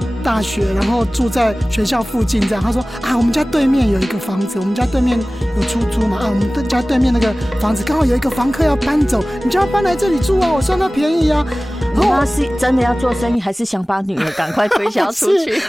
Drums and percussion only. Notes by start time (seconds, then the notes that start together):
0.01 closed hi-hat
0.41 closed hi-hat
0.61 kick, open hi-hat
0.81 snare, closed hi-hat
1.01 kick, closed hi-hat
1.21 closed hi-hat
1.41 closed hi-hat
1.61 kick, closed hi-hat
2.01 closed hi-hat
2.21 kick, closed hi-hat
2.41 snare, closed hi-hat
2.61 kick, closed hi-hat
2.81 closed hi-hat
3.01 closed hi-hat
3.21 closed hi-hat
3.61 closed hi-hat
3.81 kick, closed hi-hat
4.01 snare, closed hi-hat
4.21 closed hi-hat
4.41 closed hi-hat
4.61 closed hi-hat
4.81 kick, closed hi-hat, crash
5.12 cross-stick
5.21 closed hi-hat
5.41 kick, closed hi-hat
5.61 snare, closed hi-hat
5.81 kick, closed hi-hat
6.01 closed hi-hat
6.21 closed hi-hat
6.41 closed hi-hat
6.72 cross-stick
6.81 closed hi-hat
7.01 kick, open hi-hat
7.21 snare, closed hi-hat
7.41 kick, closed hi-hat
7.52 cross-stick
7.61 closed hi-hat
7.81 closed hi-hat
8.01 kick, closed hi-hat
8.32 cross-stick
8.41 closed hi-hat
8.61 kick, closed hi-hat
8.81 snare, closed hi-hat
9.01 kick, closed hi-hat
9.21 closed hi-hat
9.41 closed hi-hat
9.61 closed hi-hat
10.01 closed hi-hat
10.21 kick, closed hi-hat
10.41 snare, closed hi-hat
10.61 kick, closed hi-hat
10.72 cross-stick
11.21 kick, closed hi-hat
11.52 cross-stick
11.61 closed hi-hat
11.81 kick, closed hi-hat
12.01 snare, closed hi-hat
12.21 kick, closed hi-hat
12.41 closed hi-hat
12.61 closed hi-hat
12.81 closed hi-hat
13.12 cross-stick
13.21 closed hi-hat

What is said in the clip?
大学，然后住在学校附近这样。他说啊，我们家对面有一个房子，我们家对面有出租嘛啊，我们家对面那个房子刚好有一个房客要搬走，你就要搬来这里住啊，我算他便宜啊。你妈是真的要做生意，还是想把女儿赶快推销出去？